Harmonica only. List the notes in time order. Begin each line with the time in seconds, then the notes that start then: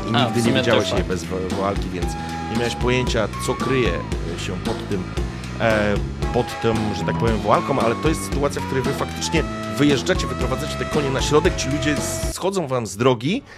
Already playing: D5
0.20 G4
0.46 E4
2.03 G#5
2.29 G#5
2.82 B5
3.34 C#6
3.60 D6
6.23 C#5 E5 G#5
6.50 C#5 E5 G#5
7.03 B5
7.55 C#6
7.80 C#6
8.60 B4
8.85 E5
8.98 G5
9.24 A5
9.39 E5
10.17 C#5
10.30 E5
11.08 B4
11.21 A4
11.48 A3 C#4 E4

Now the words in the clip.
I A, nigdy nie widziałeś jej fakt. bez wo- woalki, więc nie miałeś pojęcia, co kryje e, się pod tym, e, pod tym, że tak powiem, woalką, ale to jest sytuacja, w której wy faktycznie wyjeżdżacie, wyprowadzacie te konie na środek, ci ludzie schodzą wam z drogi,